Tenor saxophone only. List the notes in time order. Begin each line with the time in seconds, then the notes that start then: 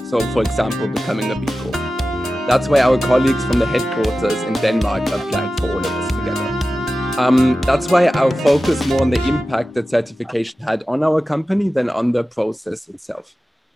1.74 F4
2.51 D#4
3.03 F4
3.54 F4
4.05 C4
4.56 D#4
4.82 D#4
4.86 C#4
4.96 D#4
5.09 G4
5.35 F4
9.15 F4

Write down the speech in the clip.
So, for example, becoming a B Corp. That's why our colleagues from the headquarters in Denmark applied for all of us together. Um, that's why our focus more on the impact that certification had on our company than on the process itself.